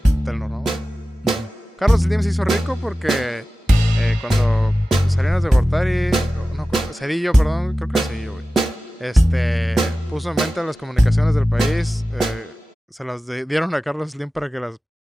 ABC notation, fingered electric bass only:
X:1
M:3/4
L:1/8
Q:1/4=99
K:F#m
V:1 name="Fingered electric bass" clef=bass
D,,6 | E,,6 | A,,,2 G,,,2 F,,,2 | E,,,6 |
D,,6 | E,,6 | A,,,6 |]